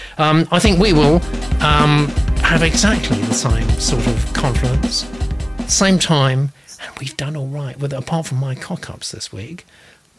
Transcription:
0.65 808-style bass F1, analog synth pad G#3 C4 D#4 G4, kick, closed hi-hat
0.76 closed hi-hat
0.84 snare, closed hi-hat
0.95 snare
1.03 snare, closed hi-hat
1.13 kick
1.22 analog synth pad G#3 C4 D#4 G4, closed hi-hat
1.33 snare
1.42 closed hi-hat
1.51 kick
1.60 snare, closed hi-hat
1.70 kick
1.79 snare, closed hi-hat
1.98 snare, closed hi-hat
2.08 snare
2.16 808-style bass F1, analog synth pad G#3 C4 D#4 G4, closed hi-hat
2.28 kick
2.36 kick, closed hi-hat
2.55 snare, open hi-hat
2.65 kick
2.74 analog synth pad G#3 C4 D#4 G4, snare, closed hi-hat
2.84 kick
2.92 808-style bass G#1, snare, closed hi-hat
3.03 snare
3.12 snare, closed hi-hat
3.22 snare, closed hi-hat
3.31 snare, closed hi-hat
3.41 snare
3.50 808-style bass F1, closed hi-hat
3.61 snare
3.69 808-style bass F1, analog synth pad G#3 C4 D#4 G4, kick, closed hi-hat
3.79 closed hi-hat
3.88 snare, closed hi-hat
3.98 snare
4.06 snare, closed hi-hat
4.17 kick
4.26 analog synth pad G#3 C4 D#4 G4, closed hi-hat
4.36 snare
4.44 closed hi-hat
4.55 kick
4.63 snare, closed hi-hat
4.74 kick
4.83 snare, closed hi-hat
5.02 snare, closed hi-hat
5.13 snare
5.20 808-style bass F1, analog synth pad G#3 C4 D#4 G4, closed hi-hat
5.31 kick
5.40 kick, closed hi-hat
5.58 snare, open hi-hat
5.69 kick
5.78 analog synth pad G#3 C4 D#4 G4, snare, closed hi-hat
5.89 snare
5.97 closed hi-hat
6.16 closed hi-hat
6.26 kick
6.34 snare, closed hi-hat
6.45 analog synth pad G#3 C4 D#4 G4, snare
6.54 closed hi-hat
6.65 snare

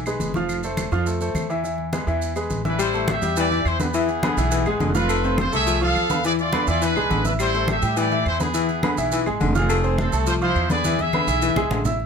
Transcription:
Already playing: upright bass B1
0.06 grand piano G#3 G#4 B4, high conga, claves, maracas
0.20 upright bass F1, high conga, maracas
0.34 grand piano F3 F4 F5, high conga, maracas
0.49 high conga, claves, maracas
0.63 grand piano A3 A4 C5, high conga, maracas
0.77 high conga, claves, maracas
0.92 upright bass F2, grand piano F3 F4 F5, high conga, maracas
1.06 grand piano A3 A4 C5, high conga, maracas
1.21 grand piano A3 A4 C5, high conga, maracas
1.34 upright bass E2, high conga, claves, maracas
1.50 grand piano E3 E4 E5, maracas
1.64 grand piano E3 E4 E5, high conga, maracas
1.78 high conga
1.93 grand piano G#3 G#4 B4, high conga, claves, maracas
2.07 upright bass E2, grand piano E3 E4 E5, high conga, maracas
2.22 high conga, maracas
2.36 grand piano G#3 G#4 B4, high conga, claves, maracas
2.50 upright bass A1, high conga, maracas
2.65 grand piano E3 E4 E5, trumpet section D4 B4, high conga, maracas
2.78 baritone saxophone G3, trumpet section E4 C5, claves, maracas
2.93 grand piano A3 A4 A5, high conga, maracas
3.08 trumpet section G4 E5, high conga, claves, maracas
3.22 upright bass E2, grand piano G3 G4 G5, high conga, maracas
3.36 baritone saxophone E3, trumpet section G4 D5, high conga, maracas
3.51 grand piano E3 E4 E5, high conga, maracas
3.65 upright bass E2, trumpet section E4 C5, high conga, claves, maracas
3.80 baritone saxophone D3, grand piano B3 B4 B5, trumpet section B3 G#4, high conga, maracas
3.94 baritone saxophone E3, grand piano E3 E4 E5, maracas
4.08 high conga, maracas
4.23 baritone saxophone D3, grand piano B3 B4 B5, high conga, claves, maracas
4.37 upright bass B1, grand piano E3 E4 E5, high conga, maracas
4.51 baritone saxophone E3, high conga, maracas
4.66 upright bass G#1, grand piano G#3 G#4 G#5, high conga, claves, maracas
4.80 upright bass F1, baritone saxophone D3, high conga, maracas
4.95 grand piano F4 F5 F6, trumpet section F4 B4, high conga, maracas
5.09 baritone saxophone A3, claves, maracas
5.24 grand piano C4 C5 C6, high conga, maracas
5.38 trumpet section F4 C5, high conga, claves, maracas
5.52 upright bass C2, grand piano A3 A4 A5, trumpet section G#4 E5, high conga, maracas
5.66 baritone saxophone F3, high conga, maracas
5.81 grand piano F3 F4 F5, trumpet section A4 F5, high conga, maracas
5.95 upright bass E2, high conga, claves, maracas
6.09 baritone saxophone D3, grand piano B3 B4 B5, high conga, maracas
6.24 grand piano E3 E4 E5, baritone saxophone E3, trumpet section G#4 D5, high conga, maracas
6.39 trumpet section F4 D5, high conga, maracas
6.53 baritone saxophone D3, grand piano B3 B4 B5, high conga, claves, maracas
6.67 upright bass E2, grand piano E3 E4 E5, trumpet section F4 D5, maracas
6.82 baritone saxophone E3, trumpet section D4 B4, high conga, maracas
6.96 upright bass B1, grand piano G#3 G#4 G#5, high conga, claves, maracas
7.10 upright bass A1, baritone saxophone D3, high conga, maracas
7.25 trumpet section D4 B4, grand piano E4 E5 E6, high conga, maracas
7.39 baritone saxophone G3, trumpet section E4 C5, claves, maracas
7.54 grand piano A3 A4 A5, high conga, maracas
7.68 trumpet section G4 E5, high conga, claves, maracas
7.82 upright bass A2, grand piano G3 G4 G5, high conga, maracas
7.97 baritone saxophone E3, trumpet section G4 D5, high conga, maracas
8.11 grand piano E3 E4 E5, high conga, maracas
8.26 upright bass E2, trumpet section E4 C5, high conga, claves, maracas
8.39 baritone saxophone D3, grand piano B3 B4 B5, trumpet section B3 G#4, high conga, maracas
8.54 baritone saxophone E3, grand piano E3 E4 E5, maracas
8.69 high conga, maracas
8.83 baritone saxophone D3, grand piano B3 B4 B5, high conga, claves, maracas
8.97 upright bass B1, grand piano E3 E4 E5, high conga, maracas
9.12 baritone saxophone E3, high conga, maracas
9.26 upright bass G#1, grand piano G#3 G#4 G#5, high conga, claves, maracas
9.40 upright bass F1, baritone saxophone D3, high conga, maracas
9.55 trumpet section C4 G#4, grand piano F4 F5 F6, high conga, maracas
9.69 baritone saxophone A3, claves, maracas
9.84 grand piano C4 C5 C6, high conga, maracas
9.98 trumpet section C4 A4, high conga, claves, maracas
10.12 upright bass C2, grand piano A3 A4 A5, high conga, maracas
10.27 baritone saxophone F3, trumpet section F4 C5, high conga, maracas
10.41 grand piano F3 F4 F5, trumpet section E4 C5, high conga, maracas
10.55 upright bass E2, high conga, claves, maracas
10.70 baritone saxophone D3, grand piano B3 B4 B5, trumpet section G#4 D5, high conga, maracas
10.84 grand piano E3 E4 E5, baritone saxophone E3, high conga, maracas
10.99 trumpet section G#4 E5, high conga, maracas
11.13 baritone saxophone D3, grand piano B3 B4 B5, high conga, claves, maracas
11.27 upright bass B1, grand piano E3 E4 E5, maracas
11.42 baritone saxophone E3, maracas
11.56 upright bass B1, grand piano G#3 G#4 G#5, low conga, claves, maracas
11.70 upright bass A1, baritone saxophone D3, low conga, maracas
11.85 grand piano E4 E5 E6, low conga, maracas
12.00 high conga

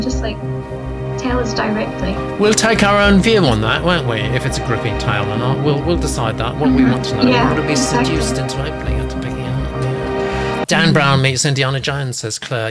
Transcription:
0.12 double bass section C2, analog synth bass C3, cello section C3, trombone section C3 G3, viola section A#3, french horn section A#3 D#4, violin section G4 D#5 C6 C#6, ambient pad G4 D#5 A#5, taiko
0.42 analog synth bass C3, taiko mid
0.56 taiko
0.71 analog synth bass C3, taiko mid
0.85 taiko
1.00 analog synth bass C3
1.29 analog synth bass C3, taiko
1.44 taiko mid
1.58 analog synth bass C3, taiko
1.73 taiko mid
1.87 analog synth bass C4, taiko mid
2.02 taiko
2.16 analog synth bass C3, felt piano D6, taiko mid
2.31 taiko
2.45 analog synth bass C3
2.74 analog synth bass C3, taiko
2.90 taiko mid
3.03 double bass section C2, analog synth bass C3, cello section C3, trombone section C3 G3, viola section A#3, french horn section A#3 D#4, violin section G4 D#5, ambient pad G4 D#5 A#5, taiko
3.33 analog synth bass C3, taiko mid
3.48 taiko
3.62 analog synth bass C3, taiko mid
3.78 taiko
3.83 violin section C6
3.91 analog synth bass C3, felt piano A#4
4.20 analog synth bass C3, taiko
4.35 taiko mid
4.50 analog synth bass C3, taiko
4.64 taiko mid
4.78 analog synth bass C4, taiko mid
4.93 taiko
5.07 analog synth bass C3, felt piano D#4 D#5, taiko mid
5.22 taiko high
5.35 analog synth bass C3, taiko high
5.51 taiko mid
5.66 analog synth bass C3, taiko mid
5.81 taiko low
5.94 double bass section C2, trombone section C3 G3, analog synth bass C3, cello section C3, viola section A#3, french horn section A#3 D#4, violin section G4 D#5 D#6, ambient pad G4 D#5 A#5, taiko
6.24 analog synth bass C3, taiko mid
6.39 taiko
6.53 analog synth bass C3, violin section G6, taiko mid
6.68 taiko
6.83 analog synth bass C3
7.11 analog synth bass C3, taiko
7.27 taiko mid
7.41 analog synth bass C3, taiko
7.56 taiko mid
7.70 analog synth bass C4, taiko mid
7.85 taiko
7.99 analog synth bass C3, taiko mid
8.14 taiko
8.29 analog synth bass C3
8.58 analog synth bass C3, taiko
8.72 taiko mid
8.86 double bass section C2, trombone section C3 G3, cello section C3, analog synth bass C3, french horn section D#3 A#3, viola section A#3, violin section G4 D#5, ambient pad G4 C5 A#5, taiko
9.16 analog synth bass C3, taiko mid
9.31 taiko
9.45 analog synth bass C3, taiko mid
9.60 taiko
9.75 analog synth bass C3, felt piano D4 D6
10.03 analog synth bass C3, taiko
10.18 taiko mid
10.22 violin section F#6
10.32 analog synth bass C3, taiko
10.47 taiko mid

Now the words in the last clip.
Just like tell us directly. We'll take our own view on that, won't we? If it's a gripping tale or not, we'll we'll decide that. What we want to know. we want to be exactly. seduced into opening it to picking it up. Yeah. Dan Brown meets Indiana Jones, says Claire.